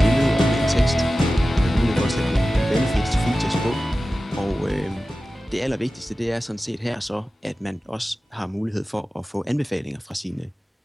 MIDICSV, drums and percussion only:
0, 0, Header, 1, 2, 480
1, 0, Start_track
1, 0, Key_signature, 3, "major"
1, 0, Tempo, 391645
1, 958, Time_signature, 4, 2, 24, 8
1, 12741, End_track
2, 0, Start_track
2, 0, Title_t, "Drums"
2, 6, Note_on_c, 9, 36, 104
2, 9, Note_on_c, 9, 46, 71
2, 128, Note_off_c, 9, 36, 0
2, 131, Note_off_c, 9, 46, 0
2, 249, Note_on_c, 9, 46, 45
2, 371, Note_off_c, 9, 46, 0
2, 471, Note_on_c, 9, 46, 69
2, 484, Note_on_c, 9, 38, 115
2, 594, Note_off_c, 9, 46, 0
2, 607, Note_off_c, 9, 38, 0
2, 724, Note_on_c, 9, 46, 44
2, 847, Note_off_c, 9, 46, 0
2, 966, Note_on_c, 9, 36, 104
2, 968, Note_on_c, 9, 46, 60
2, 1088, Note_off_c, 9, 36, 0
2, 1090, Note_off_c, 9, 46, 0
2, 1226, Note_on_c, 9, 46, 45
2, 1349, Note_off_c, 9, 46, 0
2, 1454, Note_on_c, 9, 46, 53
2, 1468, Note_on_c, 9, 38, 109
2, 1577, Note_off_c, 9, 46, 0
2, 1590, Note_off_c, 9, 38, 0
2, 1685, Note_on_c, 9, 46, 45
2, 1686, Note_on_c, 9, 36, 85
2, 1808, Note_off_c, 9, 36, 0
2, 1808, Note_off_c, 9, 46, 0
2, 1930, Note_on_c, 9, 36, 117
2, 1934, Note_on_c, 9, 46, 62
2, 2053, Note_off_c, 9, 36, 0
2, 2056, Note_off_c, 9, 46, 0
2, 2170, Note_on_c, 9, 46, 44
2, 2171, Note_on_c, 9, 36, 68
2, 2292, Note_off_c, 9, 46, 0
2, 2293, Note_off_c, 9, 36, 0
2, 2409, Note_on_c, 9, 46, 65
2, 2422, Note_on_c, 9, 38, 120
2, 2531, Note_off_c, 9, 46, 0
2, 2545, Note_off_c, 9, 38, 0
2, 2647, Note_on_c, 9, 46, 48
2, 2769, Note_off_c, 9, 46, 0
2, 2886, Note_on_c, 9, 46, 63
2, 2888, Note_on_c, 9, 36, 96
2, 3009, Note_off_c, 9, 46, 0
2, 3010, Note_off_c, 9, 36, 0
2, 3120, Note_on_c, 9, 46, 54
2, 3125, Note_on_c, 9, 36, 78
2, 3243, Note_off_c, 9, 46, 0
2, 3248, Note_off_c, 9, 36, 0
2, 3356, Note_on_c, 9, 46, 63
2, 3370, Note_on_c, 9, 38, 101
2, 3479, Note_off_c, 9, 46, 0
2, 3492, Note_off_c, 9, 38, 0
2, 3608, Note_on_c, 9, 36, 69
2, 3612, Note_on_c, 9, 46, 46
2, 3731, Note_off_c, 9, 36, 0
2, 3735, Note_off_c, 9, 46, 0
2, 3842, Note_on_c, 9, 46, 73
2, 3846, Note_on_c, 9, 36, 112
2, 3965, Note_off_c, 9, 46, 0
2, 3969, Note_off_c, 9, 36, 0
2, 3983, Note_on_c, 9, 38, 31
2, 4082, Note_on_c, 9, 46, 42
2, 4105, Note_off_c, 9, 38, 0
2, 4205, Note_off_c, 9, 46, 0
2, 4328, Note_on_c, 9, 46, 72
2, 4342, Note_on_c, 9, 38, 114
2, 4451, Note_off_c, 9, 46, 0
2, 4464, Note_off_c, 9, 38, 0
2, 4580, Note_on_c, 9, 46, 45
2, 4703, Note_off_c, 9, 46, 0
2, 4814, Note_on_c, 9, 36, 101
2, 4814, Note_on_c, 9, 46, 63
2, 4937, Note_off_c, 9, 36, 0
2, 4937, Note_off_c, 9, 46, 0
2, 5051, Note_on_c, 9, 36, 71
2, 5053, Note_on_c, 9, 46, 43
2, 5173, Note_off_c, 9, 36, 0
2, 5176, Note_off_c, 9, 46, 0
2, 5283, Note_on_c, 9, 46, 54
2, 5297, Note_on_c, 9, 38, 94
2, 5406, Note_off_c, 9, 46, 0
2, 5419, Note_off_c, 9, 38, 0
2, 5522, Note_on_c, 9, 36, 77
2, 5524, Note_on_c, 9, 46, 44
2, 5644, Note_off_c, 9, 36, 0
2, 5647, Note_off_c, 9, 46, 0
2, 5757, Note_on_c, 9, 46, 61
2, 5763, Note_on_c, 9, 36, 102
2, 5880, Note_off_c, 9, 46, 0
2, 5885, Note_off_c, 9, 36, 0
2, 5907, Note_on_c, 9, 38, 29
2, 6011, Note_on_c, 9, 46, 46
2, 6030, Note_off_c, 9, 38, 0
2, 6134, Note_off_c, 9, 46, 0
2, 6231, Note_on_c, 9, 46, 65
2, 6245, Note_on_c, 9, 38, 119
2, 6354, Note_off_c, 9, 46, 0
2, 6367, Note_off_c, 9, 38, 0
2, 6479, Note_on_c, 9, 46, 41
2, 6602, Note_off_c, 9, 46, 0
2, 6716, Note_on_c, 9, 36, 108
2, 6717, Note_on_c, 9, 46, 62
2, 6839, Note_off_c, 9, 36, 0
2, 6840, Note_off_c, 9, 46, 0
2, 6953, Note_on_c, 9, 46, 45
2, 6958, Note_on_c, 9, 36, 67
2, 7076, Note_off_c, 9, 46, 0
2, 7080, Note_off_c, 9, 36, 0
2, 7182, Note_on_c, 9, 46, 60
2, 7195, Note_on_c, 9, 38, 98
2, 7304, Note_off_c, 9, 46, 0
2, 7318, Note_off_c, 9, 38, 0
2, 7435, Note_on_c, 9, 36, 74
2, 7437, Note_on_c, 9, 46, 47
2, 7558, Note_off_c, 9, 36, 0
2, 7559, Note_off_c, 9, 46, 0
2, 7672, Note_on_c, 9, 46, 75
2, 7673, Note_on_c, 9, 36, 104
2, 7795, Note_off_c, 9, 46, 0
2, 7796, Note_off_c, 9, 36, 0
2, 7912, Note_on_c, 9, 46, 47
2, 8035, Note_off_c, 9, 46, 0
2, 8152, Note_on_c, 9, 46, 67
2, 8165, Note_on_c, 9, 38, 111
2, 8275, Note_off_c, 9, 46, 0
2, 8288, Note_off_c, 9, 38, 0
2, 8410, Note_on_c, 9, 46, 45
2, 8533, Note_off_c, 9, 46, 0
2, 8634, Note_on_c, 9, 46, 64
2, 8636, Note_on_c, 9, 36, 103
2, 8756, Note_off_c, 9, 46, 0
2, 8758, Note_off_c, 9, 36, 0
2, 8876, Note_on_c, 9, 46, 44
2, 8998, Note_off_c, 9, 46, 0
2, 9107, Note_on_c, 9, 46, 61
2, 9120, Note_on_c, 9, 38, 98
2, 9229, Note_off_c, 9, 46, 0
2, 9243, Note_off_c, 9, 38, 0
2, 9348, Note_on_c, 9, 46, 42
2, 9354, Note_on_c, 9, 36, 70
2, 9470, Note_off_c, 9, 46, 0
2, 9477, Note_off_c, 9, 36, 0
2, 9595, Note_on_c, 9, 36, 111
2, 9601, Note_on_c, 9, 38, 53
2, 9717, Note_off_c, 9, 36, 0
2, 9724, Note_off_c, 9, 38, 0
2, 9841, Note_on_c, 9, 38, 49
2, 9963, Note_off_c, 9, 38, 0
2, 10096, Note_on_c, 9, 38, 77
2, 10219, Note_off_c, 9, 38, 0
2, 10336, Note_on_c, 9, 38, 67
2, 10458, Note_off_c, 9, 38, 0
2, 12741, End_track
0, 0, End_of_file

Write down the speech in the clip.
billede og med en tekst, og med mulighed for at sætte nogle, nogle benefits, features på. Og øh, det allervigtigste, det er sådan set her så, at man også har mulighed for at få anbefalinger fra sine